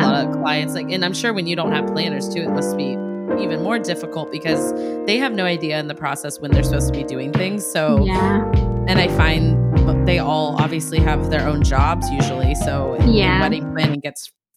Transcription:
0.00 1.59 D#3 medium
0.00 1.60 C4 medium
0.00 1.61 D4 medium
0.00 1.62 A#4 medium
1.64 2.44 G3 medium
1.64 2.46 A#3 medium
1.64 2.46 F4 medium
1.64 2.47 A4 medium
2.46 3.27 G3 medium
2.46 3.27 D4 medium
2.46 3.28 F4 medium
2.46 2.55 A4 medium
2.55 3.32 B4 medium
3.28 4.45 A#3 medium
3.28 4.50 D4 medium
3.28 4.47 D#4 medium
3.28 4.50 C5 medium
4.46 6.47 A#3 medium
4.46 6.48 D#4 medium
4.46 6.48 F4 medium
4.52 6.49 C5 medium
6.49 6.87 C2 loud
6.49 8.10 A#3 medium
6.49 8.11 D4 medium
6.49 8.11 D#4 medium
6.49 kick loud
6.49 closed hi-hat medium
6.55 8.12 C5 medium
6.94 closed hi-hat medium
7.34 snare medium
7.34 closed hi-hat medium
7.75 closed hi-hat medium
7.97 8.12 A#1 medium
7.97 kick medium
8.14 8.49 G1 medium
8.14 8.96 G3 medium
8.14 8.23 A3 medium
8.14 8.97 F4 medium
8.14 8.97 A4 medium
8.14 closed hi-hat medium
8.23 9.00 A#3 medium
8.54 8.89 A#1 medium
8.54 kick medium
8.54 closed hi-hat medium
8.95 9.30 G1 loud
8.95 9.76 F3 medium
8.95 9.77 B3 medium
8.95 9.72 D4 medium
8.95 9.77 G4 medium
8.95 snare loud
8.95 closed hi-hat medium
9.19 kick loud
9.36 9.71 B1 loud
9.36 closed hi-hat medium
9.72 10.96 D#3 medium
9.72 10.95 C4 medium
9.72 10.97 D4 medium
9.72 10.97 A#4 medium
9.76 10.11 C2 loud
9.76 kick loud
9.76 closed hi-hat medium
10.18 closed hi-hat medium
10.58 snare medium
10.58 closed hi-hat medium
10.95 11.68 F1 medium
10.95 12.95 F3 medium
10.95 12.96 C4 medium
10.95 12.97 D#4 medium
10.95 kick loud
10.99 12.19 A#4 medium
10.99 closed hi-hat medium
11.39 closed hi-hat medium
11.62 kick medium
11.77 12.13 G1 medium
11.77 12.01 A5 medium
11.77 kick medium
11.77 closed hi-hat medium
12.02 12.18 G5 medium
12.18 12.41 F5 medium
12.18 snare loud
12.18 closed hi-hat medium
12.43 12.59 F5 medium
12.43 kick loud
12.61 12.81 F1 medium
12.61 12.83 D#5 medium
12.61 12.98 F5 medium
12.61 closed hi-hat medium
12.85 13.02 A#4 medium
12.98 13.36 C2 loud
12.98 13.95 D#3 medium
12.98 13.95 C4 medium
12.98 13.95 D4 medium
12.98 kick loud
12.98 closed hi-hat medium
13.03 13.95 A#4 medium
13.42 closed hi-hat medium
13.82 snare medium
13.82 closed hi-hat medium

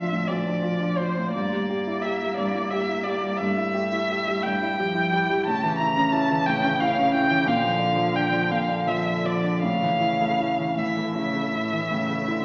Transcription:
0.00 0.29 D2 soft
0.00 0.12 A2 soft
0.00 1.29 F3 soft
0.00 0.46 D4 soft
0.00 0.62 F4 soft
0.00 0.29 E5 medium
0.12 0.40 A2 soft
0.27 1.31 D2 soft
0.27 0.99 D5 medium
0.46 0.74 D4 soft
0.62 0.91 F4 soft
0.81 1.09 D4 soft
0.97 1.27 F4 soft
0.97 1.31 C5 medium
1.17 1.34 A2 soft
1.32 2.37 G2 soft
1.32 3.41 A#3 soft
1.32 2.03 D5 medium
1.52 1.79 G3 soft
1.70 1.97 G4 soft
1.87 2.14 E4 soft
2.02 2.31 G4 soft
2.02 2.36 E5 medium
2.22 2.49 G3 soft
2.37 3.39 G2 soft
2.37 2.72 D5 medium
2.55 2.82 E4 soft
2.71 2.99 G4 soft
2.71 3.05 E5 medium
2.88 3.15 E4 soft
3.03 3.33 G4 soft
3.03 3.38 D5 medium
3.23 3.50 G3 soft
3.37 4.44 G2 soft
3.37 4.44 A3 soft
3.37 4.45 E5 medium
3.57 3.85 E4 soft
3.74 4.03 G4 soft
3.92 4.20 E4 soft
4.11 4.38 G4 soft
4.28 4.55 G3 soft
4.43 5.44 G2 soft
4.43 4.78 G3 soft
4.43 5.45 G5 medium
4.62 4.89 E4 soft
4.76 5.14 F3 soft
4.76 5.06 G4 soft
4.95 5.22 E4 soft
5.12 5.47 E3 soft
5.12 5.40 G4 soft
5.30 5.47 G3 soft
5.45 6.46 A2 soft
5.45 7.48 C#3 soft
5.45 5.78 A5 medium
5.63 5.91 E3 soft
5.78 6.07 E4 soft
5.78 6.14 A#5 medium
5.97 6.25 C#4 soft
6.12 6.41 E4 soft
6.12 6.47 A5 medium
6.31 6.58 E3 soft
6.46 7.44 A2 soft
6.46 6.81 G5 medium
6.64 6.91 C#4 soft
6.80 7.08 E4 soft
6.80 7.14 F5 medium
6.98 7.24 C#4 soft
7.14 7.41 E4 soft
7.14 7.49 G5 medium
7.30 7.47 E3 soft
7.46 8.49 A#2 medium
7.46 8.51 D3 medium
7.46 8.17 F5 medium
7.62 7.90 F3 soft
7.79 8.07 D4 soft
7.96 8.25 F3 soft
8.14 8.43 D4 soft
8.14 8.53 G5 medium
8.32 8.61 F3 soft
8.50 9.58 A#2 soft
8.50 9.63 D3 soft
8.50 8.89 F5 medium
8.69 8.98 D4 soft
8.87 9.17 F3 soft
8.87 9.27 E5 medium
9.05 9.35 D4 soft
9.24 9.54 F3 soft
9.24 9.62 D5 medium
9.44 9.62 D4 soft
9.61 10.75 A2 soft
9.61 10.68 C#3 soft
9.61 10.80 F5 medium
9.83 10.12 E3 soft
10.01 10.31 E4 soft
10.20 10.50 A3 soft
10.40 10.70 E4 soft
10.59 10.88 E3 soft
10.77 11.90 A2 soft
10.77 11.16 E3 medium
10.77 12.45 E5 medium
10.97 11.27 A3 soft
11.14 11.52 C#3 medium
11.14 11.46 E4 soft
11.34 11.64 A3 soft
11.53 11.91 A2 medium
11.53 11.84 E4 soft
11.73 12.03 E3 soft
11.90 12.45 A2 soft
11.90 12.30 C#3 soft
12.10 12.39 A3 soft
12.28 12.45 D3 soft
12.28 12.45 E4 soft

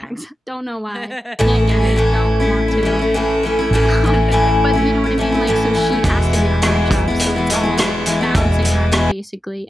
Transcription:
1.39 3.68 A1 medium
1.39 1.69 A2 medium
1.39 1.66 E3 medium
1.39 1.68 A3 medium
1.39 1.68 C#4 medium
1.39 1.70 E4 medium
1.67 1.96 E3 medium
1.67 1.96 A3 medium
1.67 1.97 C#4 medium
1.67 1.97 E4 medium
1.96 2.41 A2 medium
1.96 2.42 E3 medium
1.96 2.41 A3 medium
1.96 2.40 C#4 medium
1.96 2.39 E4 medium
2.40 2.70 A3 soft
2.40 2.70 C#4 soft
2.40 2.67 E4 soft
2.68 2.84 A3 soft
2.68 2.85 C#4 soft
2.68 2.84 E4 soft
2.83 2.99 E3 medium
2.83 3.00 A3 medium
2.83 3.00 C#4 medium
2.83 2.98 E4 medium
2.99 3.15 A3 soft
2.99 3.15 C#4 soft
2.99 3.14 E4 soft
3.14 3.43 A2 medium
3.14 3.42 E3 medium
3.14 3.44 A3 medium
3.14 3.44 C#4 medium
3.14 3.45 E4 medium
3.43 3.58 E3 medium
3.43 3.59 A3 medium
3.43 3.59 C#4 medium
3.43 3.58 E4 medium
3.59 3.73 A3 soft
3.59 3.74 C#4 soft
3.59 3.73 E4 medium
3.71 5.99 A1 medium
3.71 4.02 A2 medium
3.71 4.02 E3 medium
3.71 4.02 A3 medium
3.75 4.03 C#4 medium
3.75 4.03 E4 medium
4.04 4.31 E3 medium
4.04 4.32 A3 medium
4.04 4.32 C#4 medium
4.04 4.33 E4 medium
4.31 4.74 A2 medium
4.31 4.74 E3 medium
4.31 4.75 A3 medium
4.31 4.74 C#4 medium
4.31 4.72 E4 medium
4.73 5.03 C#4 soft
4.73 5.02 E4 medium
4.77 5.04 A3 soft
5.04 5.18 A3 soft
5.04 5.19 C#4 soft
5.04 5.17 E4 soft
5.18 5.32 E3 medium
5.18 5.32 A3 medium
5.18 5.33 C#4 medium
5.18 5.31 E4 medium
5.32 5.47 A3 soft
5.32 5.47 C#4 soft
5.32 5.46 E4 soft
5.47 5.75 A2 medium
5.47 5.74 E3 medium
5.47 5.75 A3 medium
5.47 5.76 C#4 medium
5.47 5.77 E4 medium
5.75 5.89 E3 medium
5.75 5.90 A3 medium
5.75 5.91 C#4 medium
5.75 5.88 E4 medium
5.89 6.05 A3 soft
5.89 6.05 C#4 soft
5.89 6.04 E4 soft
6.04 8.30 E1 medium
6.04 6.33 E2 medium
6.04 6.33 B2 medium
6.04 6.33 E3 medium
6.04 6.34 G#3 medium
6.04 6.34 B3 medium
6.04 6.34 E4 medium
6.04 kick medium
6.04 closed hi-hat medium
6.33 6.62 E3 medium
6.33 6.63 G#3 medium
6.33 6.63 B3 medium
6.33 closed hi-hat soft
6.38 6.64 E4 medium
6.62 7.06 E2 medium
6.62 7.06 B2 medium
6.62 7.06 E3 medium
6.62 7.06 G#3 medium
6.62 7.07 B3 medium
6.62 7.06 E4 medium
6.62 cross-stick medium
6.62 closed hi-hat medium
6.91 kick medium
6.91 closed hi-hat medium
7.08 7.36 E3 soft
7.08 7.36 G#3 soft
7.08 7.35 B3 medium
7.08 7.34 E4 medium
7.20 closed hi-hat medium
7.35 7.49 E3 soft
7.35 7.50 G#3 soft
7.35 7.49 B3 soft
7.35 7.49 E4 soft
7.50 7.63 E3 medium
7.50 7.64 G#3 medium
7.50 7.62 B3 medium
7.50 7.62 E4 medium
7.50 closed hi-hat medium
7.63 7.77 E3 soft
7.63 7.77 G#3 soft
7.63 7.77 B3 soft
7.63 7.77 E4 medium
7.77 8.06 E2 medium
7.77 8.06 B2 medium
7.77 8.05 E3 medium
7.77 8.06 G#3 medium
7.77 8.07 B3 medium
7.77 8.07 E4 medium
7.77 cross-stick medium
7.77 closed hi-hat medium
8.06 8.20 E3 medium
8.06 8.21 G#3 medium
8.06 8.20 B3 medium
8.06 8.19 E4 medium
8.06 closed hi-hat medium
8.21 8.35 E3 soft
8.21 8.36 G#3 soft
8.21 8.35 B3 soft
8.21 8.35 E4 soft
8.35 9.12 E1 medium
8.35 8.64 E2 medium
8.35 8.64 B2 medium
8.35 8.61 E3 medium
8.35 8.63 G#3 medium
8.35 8.64 B3 medium
8.35 8.65 E4 medium
8.35 kick medium
8.35 closed hi-hat medium
8.62 8.91 E3 medium
8.62 8.92 G#3 medium
8.62 8.92 B3 medium
8.62 8.93 E4 medium
8.62 closed hi-hat medium
8.92 9.12 E2 medium
8.92 9.12 B2 medium
8.92 9.12 E3 medium
8.92 9.12 G#3 medium
8.92 9.12 B3 medium
8.92 9.12 E4 medium
8.92 cross-stick medium
8.92 closed hi-hat medium

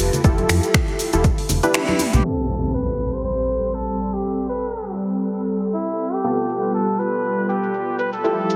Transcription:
0.00 0.22 F4 medium
0.00 0.22 G4 medium
0.00 0.22 A4 medium
0.00 0.22 B4 medium
0.13 closed hi-hat medium
0.13 low conga medium
0.13 cabasa soft
0.24 0.44 F1 loud
0.24 1.10 E4 medium
0.24 1.10 F4 medium
0.24 1.10 G4 medium
0.24 1.10 A4 loud
0.24 kick loud
0.24 closed hi-hat medium
0.24 cabasa soft
0.38 closed hi-hat soft
0.38 high conga medium
0.49 0.60 F2 medium
0.49 finger snap medium
0.49 open hi-hat loud
0.49 cabasa medium
0.63 closed hi-hat medium
0.63 cabasa soft
0.74 finger snap loud
0.74 kick loud
0.74 closed hi-hat medium
0.74 cabasa soft
0.88 closed hi-hat soft
0.99 open hi-hat loud
0.99 cabasa medium
1.13 1.31 E1 medium
1.13 1.23 E4 medium
1.13 1.23 F4 medium
1.13 1.23 G4 medium
1.13 1.23 A4 medium
1.13 closed hi-hat soft
1.13 cabasa medium
1.24 kick loud
1.24 closed hi-hat medium
1.24 cabasa soft
1.38 open hi-hat medium
1.49 1.60 E1 medium
1.49 open hi-hat medium
1.49 low conga medium
1.49 cabasa medium
1.63 1.72 D4 medium
1.63 1.72 E4 medium
1.63 1.72 G4 medium
1.63 1.72 B4 loud
1.63 closed hi-hat medium
1.63 cabasa medium
1.74 2.22 D4 medium
1.74 2.22 E4 medium
1.74 2.15 E4 medium
1.74 finger snap loud
1.74 closed hi-hat medium
1.74 high tom medium
1.74 cabasa soft
1.88 closed hi-hat soft
1.88 high tom medium
1.88 high conga medium
1.99 open hi-hat loud
1.99 mid tom medium
1.99 high conga medium
1.99 cabasa medium
2.13 2.22 B1 loud
2.13 2.26 G4 medium
2.13 closed hi-hat medium
2.13 mid tom medium
2.13 low conga medium
2.13 cabasa soft
2.24 6.20 G3 medium
2.24 6.22 C4 medium
2.24 6.20 C4 medium
2.24 6.22 G4 medium
2.24 6.22 A4 medium
2.24 8.55 A4 medium
2.24 2.74 A4 loud
2.24 4.22 B5 medium
2.24 impact medium
2.74 3.15 B4 loud
3.13 3.24 C5 medium
3.24 3.76 C5 loud
3.74 4.15 A4 medium
4.13 4.49 G4 medium
4.49 4.96 B4 medium
5.74 6.15 E4 medium
6.13 6.74 G4 loud
6.24 8.55 G3 medium
6.24 8.22 B3 medium
6.24 8.22 F4 medium
6.24 8.22 G4 medium
6.24 8.22 A4 medium
6.24 8.22 B4 medium
6.24 cabasa soft
6.49 cabasa medium
6.64 cabasa medium
6.74 7.01 A4 loud
6.74 cabasa soft
6.99 7.48 B4 loud
6.99 cabasa medium
7.14 cabasa medium
7.24 cabasa soft
7.49 7.96 G4 medium
7.49 cabasa medium
7.63 cabasa soft
7.74 cabasa soft
7.99 8.12 B4 loud
7.99 cabasa medium
8.13 8.55 A4 medium
8.13 cabasa soft
8.24 8.55 F3 medium
8.24 8.55 E4 medium
8.24 8.55 F4 medium
8.24 8.55 G4 medium
8.24 8.55 A4 medium
8.24 8.55 E5 medium
8.24 cabasa soft
8.50 cabasa medium

